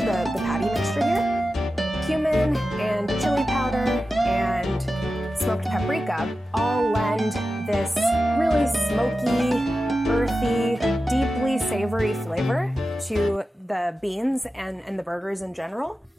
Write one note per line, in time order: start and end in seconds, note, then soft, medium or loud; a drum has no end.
0.00 0.33 A1 medium
0.00 0.12 D3 medium
0.00 0.12 F3 medium
0.00 0.12 A3 medium
0.00 0.12 C4 medium
0.00 0.12 D4 medium
0.00 0.12 A4 medium
0.00 0.12 E5 loud
0.13 0.25 A3 medium
0.13 0.25 F5 medium
0.25 0.40 C4 medium
0.25 0.30 A5 medium
0.37 0.76 G1 medium
0.37 0.60 D3 medium
0.37 0.61 F3 medium
0.37 0.62 A#3 medium
0.37 0.61 A#3 medium
0.37 0.61 D4 medium
0.37 0.61 G4 medium
0.37 0.62 G5 medium
0.62 0.76 A3 medium
0.62 0.76 F5 medium
0.76 1.14 G2 medium
0.76 0.89 D3 medium
0.76 0.89 F3 medium
0.76 1.00 G3 medium
0.76 0.89 A#3 medium
0.76 0.89 D4 medium
0.76 0.89 G4 medium
0.76 0.99 D#5 medium
1.01 1.50 A#3 medium
1.01 1.50 F5 loud
1.15 1.53 F2 medium
1.15 1.37 D3 medium
1.15 1.38 F3 medium
1.15 1.38 A#3 medium
1.15 1.38 D4 medium
1.15 1.38 G4 medium
1.54 1.92 D#2 medium
1.54 1.66 D3 medium
1.54 1.66 F3 medium
1.54 1.66 A#3 loud
1.54 1.66 D4 medium
1.54 1.66 G4 medium
1.78 2.27 F#3 medium
1.78 2.27 D5 medium
1.93 2.31 D2 medium
1.93 2.15 D3 medium
1.93 2.15 A3 medium
1.93 2.15 C4 medium
1.93 2.15 F#4 medium
1.93 2.15 A4 medium
2.32 2.69 C2 medium
2.32 2.44 D3 medium
2.32 2.44 A3 medium
2.32 2.44 C4 medium
2.32 2.44 F#4 medium
2.32 2.44 A4 medium
2.55 3.06 F#3 medium
2.55 3.05 C5 medium
2.70 3.08 A1 medium
2.70 2.92 D3 medium
2.70 2.93 A3 medium
2.70 2.93 C4 medium
2.70 2.93 F#4 medium
2.70 2.93 A4 medium
3.08 3.47 A1 medium
3.08 3.21 D3 medium
3.08 3.21 F#3 medium
3.08 3.21 A3 medium
3.08 3.21 C4 medium
3.08 3.21 F#4 loud
3.08 3.21 A4 loud
3.08 3.22 D5 medium
3.22 3.34 A3 medium
3.22 3.35 F#5 loud
3.36 3.41 C4 medium
3.36 3.42 A5 medium
3.47 3.85 G1 medium
3.47 3.70 D3 medium
3.47 3.70 F3 medium
3.47 3.70 A#3 medium
3.47 3.70 D4 medium
3.47 3.70 G4 medium
3.47 3.71 G5 loud
3.71 3.85 A3 medium
3.71 3.86 F5 medium
3.85 4.23 A1 medium
3.85 3.98 D3 medium
3.85 3.98 F3 medium
3.85 3.98 A#3 medium
3.85 3.98 D4 medium
3.85 3.98 G4 loud
3.85 3.93 G5 medium
4.10 4.60 A#3 medium
4.10 4.60 F5 medium
4.24 4.62 A#1 medium
4.24 4.47 D3 medium
4.24 4.47 F3 medium
4.24 4.47 A#3 medium
4.24 4.47 D4 medium
4.24 4.47 G4 medium
4.63 5.01 C2 medium
4.63 4.75 D3 medium
4.63 4.75 F3 medium
4.63 4.75 A#3 loud
4.63 4.75 D4 loud
4.63 4.76 G4 loud
4.88 5.37 F#3 medium
4.88 5.37 D5 medium
5.01 5.40 D2 medium
5.01 5.24 D3 medium
5.01 5.24 F#3 medium
5.01 5.24 A3 medium
5.01 5.24 D4 medium
5.01 5.24 F#4 medium
5.01 5.25 A4 medium
5.40 5.79 F#2 medium
5.40 5.52 D3 medium
5.40 5.52 F#3 medium
5.40 5.52 A3 medium
5.40 5.52 D4 medium
5.40 5.53 F#4 medium
5.40 5.53 A4 medium
5.65 6.15 A3 medium
5.65 6.15 F#5 medium
5.78 6.17 A2 medium
5.78 6.01 D3 medium
5.78 6.01 F#3 medium
5.78 6.01 A3 medium
5.78 6.01 D4 medium
5.78 6.01 F#4 medium
5.78 6.03 A4 medium
6.17 6.56 F#2 medium
6.17 6.30 D3 medium
6.17 6.30 F#3 medium
6.17 6.30 A3 medium
6.17 6.30 D4 medium
6.17 6.30 F#4 loud
6.17 6.31 A4 medium
6.56 6.80 G2 medium
6.56 6.79 D3 medium
6.56 6.79 G3 medium
6.56 6.79 A#3 medium
6.56 7.16 D4 medium
6.56 6.79 D4 medium
6.56 6.79 G4 medium
6.56 7.16 A5 loud
6.82 muted upright bass stroke soft
6.95 7.33 A2 medium
6.95 7.07 D3 medium
6.95 7.07 G3 loud
6.95 7.07 A#3 medium
6.95 7.08 D4 medium
6.95 7.08 G4 loud
7.18 7.32 A#3 medium
7.18 7.33 G5 loud
7.33 7.72 G2 medium
7.33 7.56 D3 medium
7.33 7.56 G3 medium
7.33 7.69 A#3 medium
7.33 7.56 A#3 medium
7.33 7.57 D4 medium
7.33 7.57 G4 medium
7.33 7.71 G5 medium
7.73 8.11 F2 medium
7.73 7.84 D3 medium
7.73 7.85 G3 medium
7.73 7.85 A#3 medium
7.73 7.85 D4 loud
7.73 7.85 G4 loud
7.96 8.70 A#3 medium
7.96 8.70 F5 loud
8.11 8.49 D#2 medium
8.11 8.34 D#3 medium
8.11 8.34 G3 medium
8.11 8.34 A#3 medium
8.11 8.34 D4 medium
8.11 8.34 G4 medium
8.51 8.88 D2 loud
8.51 8.62 D#3 medium
8.51 8.62 G3 medium
8.51 8.62 A#3 medium
8.51 8.63 D4 loud
8.51 8.63 G4 loud
8.72 9.22 G3 medium
8.72 9.29 D#5 medium
8.89 9.27 C2 medium
8.89 9.11 D#3 medium
8.89 9.11 G3 medium
8.89 9.11 A#3 medium
8.89 9.11 D4 medium
8.89 9.12 G4 medium
9.25 9.65 A#1 medium
9.25 9.39 D#3 medium
9.25 9.40 G3 medium
9.25 9.40 A#3 medium
9.25 9.40 D4 loud
9.25 9.40 G4 medium
9.25 9.40 F5 loud
9.40 9.51 A#3 medium
9.40 9.51 G5 medium
9.51 9.88 C#4 medium
9.51 9.87 A5 loud
9.66 10.04 A1 medium
9.66 9.88 E3 medium
9.66 9.89 G3 medium
9.66 9.89 C#4 medium
9.66 9.89 E4 medium
9.66 9.89 A4 medium
9.90 10.27 C#4 medium
9.90 10.27 G5 medium
10.05 10.42 G1 loud
10.05 10.17 E3 medium
10.05 10.17 G3 medium
10.05 10.17 C#4 medium
10.05 10.17 E4 medium
10.05 10.17 A4 medium
10.28 10.74 A3 medium
10.28 10.75 F#5 medium
10.43 10.81 B1 medium
10.43 10.66 E3 medium
10.43 10.66 G3 medium
10.43 10.66 C#4 medium
10.43 10.66 E4 medium
10.43 10.66 A4 medium
10.80 11.20 C#2 medium
10.80 10.94 E3 loud
10.80 10.82 F#3 medium
10.80 10.93 G3 medium
10.80 10.94 G3 medium
10.80 10.95 C#4 loud
10.80 10.95 E4 loud
10.80 10.95 A4 loud
10.80 10.83 D#5 medium
10.80 10.89 E5 medium
11.07 12.34 A3 medium
11.07 12.33 F#5 medium
11.21 11.44 D2 medium
11.21 11.43 D3 medium
11.21 11.43 A3 medium
11.21 11.43 C4 medium
11.21 11.44 F#4 medium
11.21 11.44 A4 medium
11.45 muted upright bass stroke soft
11.60 11.97 F#2 loud
11.60 11.72 D3 medium
11.60 11.72 A3 loud
11.60 11.72 C4 medium
11.60 11.73 F#4 medium
11.60 11.73 A4 medium
11.98 12.36 A2 medium
11.98 12.21 D3 medium
11.98 12.21 A3 medium
11.98 12.21 C4 medium
11.98 12.21 F#4 medium
11.98 12.21 A4 medium
12.37 12.75 C3 medium
12.37 12.49 D3 medium
12.37 12.49 A3 medium
12.37 12.49 C4 medium
12.37 12.49 F#4 loud
12.37 12.49 A4 medium
12.76 13.14 F2 medium
12.76 12.98 D3 medium
12.76 12.98 F3 medium
12.76 12.99 C4 medium
12.76 12.99 D4 medium
12.76 12.99 A4 medium
13.15 13.36 E2 medium
13.15 13.27 D3 medium
13.15 13.27 F3 medium
13.15 13.27 C4 medium
13.15 13.27 D4 medium
13.15 13.27 A4 medium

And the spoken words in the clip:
the, the patty mixture here. Cumin and chili powder and smoked paprika all lend this really smoky, earthy, deeply savory flavor to the beans and, and the burgers in general.